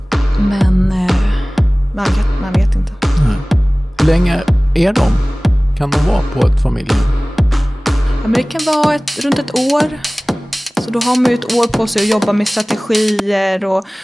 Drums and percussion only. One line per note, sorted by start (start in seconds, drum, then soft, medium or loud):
0.13 kick medium
0.13 snare loud
0.61 kick loud
1.09 kick medium
1.09 snare loud
1.58 kick loud
2.06 kick loud
2.06 snare loud
2.54 kick loud
3.03 kick medium
3.03 snare loud
3.51 kick loud
4.00 kick medium
4.00 snare loud
4.48 kick loud
4.96 kick medium
4.96 snare loud
5.45 kick loud
5.93 kick medium
5.93 snare loud
6.42 kick loud
6.90 kick medium
6.90 snare loud
7.38 kick loud
7.52 snare soft
7.87 kick medium
7.87 snare loud
8.35 kick loud
8.35 closed hi-hat soft
8.59 open hi-hat medium
8.73 closed hi-hat medium
8.83 kick medium
8.83 closed hi-hat medium
9.08 open hi-hat loud
9.21 closed hi-hat medium
9.32 kick loud
9.32 cross-stick medium
9.32 closed hi-hat medium
9.56 open hi-hat medium
9.70 closed hi-hat medium
9.80 kick loud
9.80 closed hi-hat medium
10.04 open hi-hat loud
10.18 closed hi-hat medium
10.29 kick loud
10.29 closed hi-hat medium
10.53 open hi-hat loud
10.66 closed hi-hat medium
10.77 kick loud
10.77 closed hi-hat soft
11.01 open hi-hat loud
11.15 closed hi-hat medium
11.25 kick loud
11.25 cross-stick medium
11.25 closed hi-hat soft
11.50 open hi-hat loud
11.63 closed hi-hat medium
11.74 kick loud
11.74 closed hi-hat medium
11.98 open hi-hat loud
12.12 cross-stick medium
12.12 closed hi-hat medium
12.22 kick loud
12.22 closed hi-hat medium
12.46 open hi-hat loud
12.60 closed hi-hat medium
12.71 kick loud
12.71 closed hi-hat medium
12.95 open hi-hat loud
13.08 closed hi-hat medium